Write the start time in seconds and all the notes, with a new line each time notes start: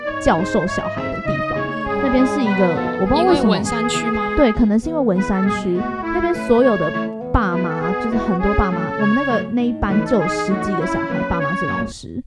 0.05 G#2 D#4 C#5
0.37 C4 D#4 G#4 C5
0.64 G#2 E4 C#5
0.82 D#5
0.97 C4 D#4 G#4 E5
1.24 C#3 D#4 D#5
1.56 C#4 E4 G#4 C#5
1.83 G#2 C#4 G#4
2.17 C#4 E4 G#4
2.43 B2 B3 B4
2.75 B3 D#4 F#4 A4
3.03 F#2 G#4
3.34 B3 D#4 F#4
3.50 F#4
3.63 E2 B3 G#4
3.94 B3 E4 G#4
4.22 B2
4.55 B3 E4 G#4
4.82 E2 B3
5.15 B3 E4 G#4 B4
5.32 A4
5.43 B2 G#3 G#4
5.75 B3 E4 F#4 G#4
6.02 A2 A3 E4
6.33 A3 C#4 E4 B4
6.61 E2 C#5
6.94 A3 C#4 E4
7.21 E2 B3
7.52 G#3 B3 E4 B4
7.67 A4
7.80 B2 G#4
8.10 G#3 B3 E4 F#4
8.39 F#2 C#4 G#4
8.71 F#3 A3 C#4 A4
8.99 C#3 C#5
9.29 F#3 A3 C#4
9.57 A2 D#4
9.89 E3 A3 C#4 B4
10.04 A4
10.18 E2 G#4
10.48 E3 A3 C#4 F#4
10.77 A#2 C#4 E4
11.09 F#3 A#3 C#4 B4
11.38 A#2 C#5
11.68 F#3 A#3 C#4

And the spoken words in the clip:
教授小孩的地方。嗯那边是一个哦我不知道为什么因文山区吗？，对，可能是因为文山区、嗯那边所有的爸妈，就是很多爸妈，我们那个那一班就有十几个小孩，爸妈是老师。